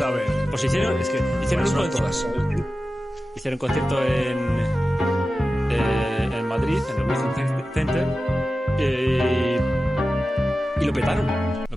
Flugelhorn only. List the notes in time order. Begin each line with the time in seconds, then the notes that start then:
Already playing: C5
0.47 B4
0.54 C5
1.59 A#4
2.51 G#4
3.96 C#5
4.22 C5
4.74 A#4
5.27 G#4
5.79 G4
6.31 A#4
6.84 C5
7.23 C#5
8.16 C5
8.95 C5
10.00 D5
10.91 A4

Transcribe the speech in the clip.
a ver. Pues hicieron, Es que hicieron un concierto. todas. Hicieron un concierto en, eh, en Madrid, en el Within Center, eh, y lo petaron. Lo